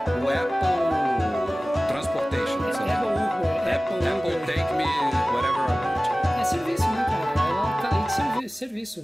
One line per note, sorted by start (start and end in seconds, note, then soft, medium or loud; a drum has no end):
0.00 0.27 D4 medium
0.00 0.80 E4 medium
0.00 0.49 G4 medium
0.00 2.72 A4 medium
0.06 0.21 G2 medium
0.06 0.22 E3 medium
0.06 0.35 B3 medium
0.06 0.21 B3 medium
0.06 0.19 G4 medium
0.06 0.22 B4 medium
0.06 0.24 B4 medium
0.06 bodhran loud
0.15 bodhran soft
0.21 0.34 E3 soft
0.21 0.35 B3 soft
0.21 1.56 C#4 medium
0.21 0.34 G4 medium
0.21 0.37 C#5 loud
0.21 0.37 C#5 medium
0.21 bodhran medium
0.34 0.49 G2 medium
0.34 0.50 E3 medium
0.34 2.33 B3 medium
0.34 0.50 B3 medium
0.34 0.48 G4 medium
0.34 0.52 B4 medium
0.34 0.49 B4 medium
0.34 bodhran loud
0.50 0.63 E3 soft
0.50 0.63 B3 soft
0.50 0.63 G4 soft
0.50 0.69 G4 medium
0.50 0.66 G5 medium
0.50 0.61 G5 medium
0.50 bodhran medium
0.62 0.78 G2 medium
0.62 0.78 E3 medium
0.62 0.78 B3 medium
0.62 0.97 F#4 medium
0.62 0.76 G4 medium
0.62 0.79 F#5 medium
0.62 0.77 F#5 loud
0.62 bodhran medium
0.77 0.91 E3 soft
0.77 0.92 B3 soft
0.77 1.36 E4 medium
0.77 0.91 G4 soft
0.77 0.91 E5 medium
0.77 0.92 E5 medium
0.77 bodhran medium
0.90 1.06 G2 medium
0.90 1.07 E3 medium
0.90 1.07 B3 medium
0.90 1.08 G4 medium
0.90 1.05 G4 medium
0.90 1.19 G5 medium
0.90 1.21 G5 medium
0.90 bodhran medium
1.05 1.20 B3 medium
1.05 1.19 G4 medium
1.05 1.29 G4 medium
1.05 bodhran medium
1.10 1.19 E3 soft
1.18 1.34 A2 medium
1.18 1.35 F#3 medium
1.18 1.35 C#4 medium
1.18 1.33 F#4 medium
1.18 1.46 F#5 medium
1.18 1.35 F#5 medium
1.18 bodhran medium
1.23 2.81 F#4 medium
1.23 bodhran soft
1.34 1.48 C#4 soft
1.34 1.77 E4 medium
1.34 1.47 F#4 medium
1.34 1.47 E5 medium
1.34 bodhran medium
1.38 1.46 F#3 soft
1.46 1.62 A2 medium
1.46 1.63 F#3 medium
1.46 1.63 C#4 medium
1.46 1.64 D4 medium
1.46 1.61 F#4 medium
1.46 1.61 D5 medium
1.46 1.61 D5 loud
1.46 bodhran medium
1.62 1.74 F#3 soft
1.62 1.74 C#4 soft
1.62 2.27 D4 medium
1.62 1.75 F#4 medium
1.62 1.76 D5 medium
1.62 1.78 D5 medium
1.62 bodhran medium
1.74 1.90 A2 medium
1.74 1.90 F#3 medium
1.74 1.90 C#4 loud
1.74 2.06 E4 medium
1.74 1.89 F#4 loud
1.74 1.90 E5 medium
1.74 1.91 E5 loud
1.74 bodhran medium
1.90 2.03 F#3 soft
1.90 2.04 C#4 soft
1.90 2.03 F#4 medium
1.90 bodhran medium
2.03 2.19 A2 medium
2.03 2.19 F#3 medium
2.03 2.19 C#4 medium
2.03 3.02 E4 medium
2.03 2.18 F#4 medium
2.03 2.18 E5 medium
2.03 2.20 E5 medium
2.03 bodhran medium
2.18 2.33 F#3 soft
2.18 2.33 C#4 medium
2.18 2.46 C#4 medium
2.18 2.32 F#4 medium
2.18 2.31 C#5 medium
2.18 bodhran medium
2.31 2.47 A2 medium
2.31 2.48 E3 medium
2.31 2.61 B3 medium
2.31 2.47 C#4 medium
2.31 2.46 E4 medium
2.31 2.48 B4 medium
2.31 2.38 C#5 medium
2.31 bodhran medium
2.37 2.58 B4 medium
2.37 bodhran soft
2.46 2.59 E3 soft
2.46 6.33 C#4 medium
2.46 2.61 C#4 soft
2.46 2.60 E4 medium
2.46 2.60 C#5 medium
2.46 bodhran medium
2.60 2.75 A2 medium
2.60 2.75 E3 medium
2.60 6.76 B3 medium
2.60 2.75 C#4 medium
2.60 2.73 E4 medium
2.60 2.78 B4 medium
2.60 2.76 B4 medium
2.60 bodhran medium
2.74 2.88 E3 soft
2.74 2.88 C#4 medium
2.74 2.88 E4 soft
2.74 2.95 G4 medium
2.74 2.88 G5 medium
2.74 bodhran medium
2.87 3.03 A2 medium
2.87 3.04 E3 medium
2.87 3.02 C#4 loud
2.87 3.00 E4 loud
2.87 3.23 F#4 medium
2.87 3.02 F#5 medium
2.87 3.17 F#5 medium
2.87 bodhran medium
3.02 3.16 E3 soft
3.02 3.16 C#4 medium
3.02 3.15 E4 medium
3.02 3.44 E4 medium
3.02 3.18 E5 medium
3.02 bodhran medium
3.15 3.31 A2 medium
3.15 3.32 E3 medium
3.15 3.31 C#4 medium
3.15 3.29 E4 medium
3.15 3.36 G4 medium
3.15 3.35 G5 medium
3.15 3.33 G5 medium
3.15 bodhran medium
3.30 3.42 E3 medium
3.30 3.44 C#4 soft
3.30 3.44 E4 medium
3.30 4.69 F#4 medium
3.30 3.45 F#5 medium
3.30 3.47 F#5 medium
3.30 bodhran medium
3.43 3.59 G2 medium
3.43 3.59 E3 medium
3.43 3.59 B3 medium
3.43 4.56 E4 medium
3.43 3.57 F#4 medium
3.43 4.28 E5 medium
3.43 4.29 E5 medium
3.43 bodhran medium
3.51 bodhran soft
3.58 3.72 E3 soft
3.58 3.73 B3 medium
3.58 3.72 F#4 medium
3.58 bodhran medium
3.72 3.87 G2 medium
3.72 3.88 E3 medium
3.72 3.88 B3 medium
3.72 3.86 F#4 medium
3.72 bodhran medium
3.87 4.01 B3 medium
3.87 4.00 F#4 medium
3.87 bodhran medium
3.91 4.00 E3 medium
4.00 4.16 G2 medium
4.00 4.16 E3 medium
4.00 4.16 B3 loud
4.00 4.14 F#4 loud
4.00 bodhran medium
4.15 4.29 E3 medium
4.15 4.29 B3 soft
4.15 4.28 F#4 medium
4.15 bodhran medium
4.28 4.44 G2 medium
4.28 4.44 E3 medium
4.28 4.45 B3 medium
4.28 4.43 F#4 medium
4.28 bodhran medium
4.43 4.57 B3 medium
4.43 4.57 F#4 medium
4.43 bodhran medium
4.47 4.56 E3 soft
4.56 4.71 A2 medium
4.56 4.72 E3 medium
4.56 4.71 C#4 medium
4.56 8.05 E4 medium
4.56 4.69 F#4 medium
4.56 4.73 E5 medium
4.56 4.74 E5 medium
4.56 bodhran medium
4.70 4.84 E3 medium
4.70 4.85 C#4 medium
4.70 5.69 F#4 medium
4.70 4.84 F#4 medium
4.70 4.87 F#5 medium
4.70 4.86 F#5 loud
4.70 bodhran medium
4.84 5.00 A2 medium
4.84 5.00 E3 medium
4.84 4.99 C#4 medium
4.84 5.28 B4 loud
4.84 5.04 B5 loud
4.84 4.99 B5 medium
4.84 bodhran medium
4.88 4.97 F#4 medium
4.98 5.12 E3 soft
4.98 5.13 C#4 medium
4.98 5.12 F#4 medium
4.98 5.13 A4 medium
4.98 5.12 A5 medium
4.98 bodhran medium
5.07 bodhran medium
5.11 5.27 A2 loud
5.11 5.28 E3 medium
5.11 5.27 C#4 loud
5.11 5.25 F#4 medium
5.11 5.57 A4 medium
5.11 5.29 A5 loud
5.11 5.29 A5 medium
5.11 bodhran medium
5.26 5.41 E3 soft
5.26 5.41 C#4 soft
5.26 5.40 F#4 medium
5.26 8.02 B4 loud
5.26 5.41 B5 medium
5.26 5.42 B5 loud
5.26 bodhran medium
5.40 5.56 A2 medium
5.40 5.56 E3 medium
5.40 5.56 C#4 medium
5.40 7.37 C#5 loud
5.40 5.56 C#6 loud
5.40 5.58 C#6 loud
5.40 bodhran medium
5.44 5.54 F#4 medium
5.54 5.68 C#4 medium
5.54 5.68 F#4 medium
5.54 5.97 A4 medium
5.54 5.70 A5 medium
5.54 5.68 A5 medium
5.54 bodhran medium
5.59 5.68 E3 soft
5.68 5.83 B2 medium
5.68 5.84 D3 medium
5.68 5.83 C#4 medium
5.68 5.90 F#4 medium
5.68 5.82 F#4 medium
5.68 5.87 F#5 medium
5.68 5.86 F#5 medium
5.68 bodhran medium
5.83 5.95 D3 soft
5.83 5.97 C#4 medium
5.83 5.96 F#4 medium
5.83 6.11 G4 medium
5.83 5.99 G5 medium
5.83 5.99 G5 loud
5.83 bodhran medium
5.95 6.11 B2 medium
5.95 6.11 D3 medium
5.95 6.11 C#4 medium
5.95 6.08 F#4 medium
5.95 6.79 A4 medium
5.95 6.13 A5 loud
5.95 6.15 A5 loud
5.95 bodhran medium
6.10 6.23 C#4 medium
6.10 6.23 F#4 medium
6.10 6.31 G4 medium
6.10 6.27 G5 medium
6.10 6.28 G5 loud
6.10 bodhran medium
6.14 6.23 D3 medium
6.23 6.39 B2 medium
6.23 6.39 D3 medium
6.23 6.39 C#4 loud
6.23 7.01 F#4 medium
6.23 6.38 F#4 loud
6.23 6.53 F#5 medium
6.23 6.54 F#5 loud
6.23 bodhran medium
6.39 6.52 D3 medium
6.39 6.53 C#4 soft
6.39 6.52 F#4 medium
6.39 bodhran medium
6.52 6.67 B2 medium
6.52 6.68 D3 medium
6.52 6.67 C#4 medium
6.52 6.66 F#4 medium
6.52 bodhran medium
6.66 6.81 C#4 medium
6.66 6.80 F#4 medium
6.66 bodhran medium
6.70 6.80 D3 medium
6.79 6.95 C#3 medium
6.79 6.95 B3 medium
6.79 6.96 E4 medium
6.79 7.10 A4 medium
6.79 6.94 A4 medium
6.79 6.94 A5 loud
6.79 6.98 A5 medium
6.79 bodhran medium
6.93 7.09 E4 medium
6.93 7.78 G4 medium
6.93 7.08 A4 medium
6.93 7.10 G5 medium
6.93 7.11 G5 medium
6.93 bodhran medium
6.99 7.09 B3 medium
7.07 7.23 C#3 medium
7.07 7.24 B3 medium
7.07 7.25 A4 medium
7.07 7.23 A5 loud
7.07 7.23 A5 medium
7.07 bodhran loud
7.11 7.23 E4 medium
7.11 7.21 A4 medium
7.22 7.36 B3 soft
7.22 7.36 E4 medium
7.22 7.36 A4 medium
7.22 7.64 A4 medium
7.22 7.35 A5 medium
7.22 bodhran medium
7.29 bodhran medium
7.35 7.51 C#3 medium
7.35 7.51 B3 loud
7.35 7.52 E4 medium
7.35 7.49 A4 loud
7.35 8.41 C#5 loud
7.35 7.52 C#6 loud
7.35 7.53 C#6 medium
7.35 bodhran medium
7.50 7.64 B3 medium
7.50 7.64 E4 soft
7.50 7.64 A4 medium
7.50 7.67 B5 loud
7.50 7.65 B5 medium
7.50 bodhran medium
7.64 7.79 C#3 medium
7.64 7.79 B3 medium
7.64 7.79 E4 medium
7.64 7.90 A4 medium
7.64 7.77 A4 medium
7.64 7.81 A5 medium
7.64 7.82 A5 medium
7.64 bodhran medium
7.78 7.91 B3 soft
7.78 7.92 E4 medium
7.78 8.41 G4 medium
7.78 7.91 A4 medium
7.78 7.92 G5 medium
7.78 7.95 G5 medium
7.78 bodhran medium
7.90 8.06 A2 medium
7.90 8.06 D3 medium
7.90 8.06 A3 medium
7.90 8.04 F#4 medium
7.90 8.18 A4 medium
7.90 8.18 A5 medium
7.90 8.10 A5 loud
7.90 bodhran loud
8.05 8.19 D3 medium
8.05 8.20 A3 medium
8.05 8.19 F#4 medium
8.05 8.23 G5 loud
8.05 bodhran medium
8.12 bodhran medium
8.18 8.34 A2 medium
8.18 8.35 D3 medium
8.18 8.35 A3 medium
8.18 8.33 F#4 medium
8.18 8.41 A4 medium
8.18 8.36 A5 loud
8.18 8.35 A5 loud
8.18 bodhran medium
8.34 8.41 A3 medium
8.34 8.41 F#4 medium
8.34 8.41 B4 loud
8.34 8.41 B5 medium
8.34 8.41 B5 loud
8.34 bodhran medium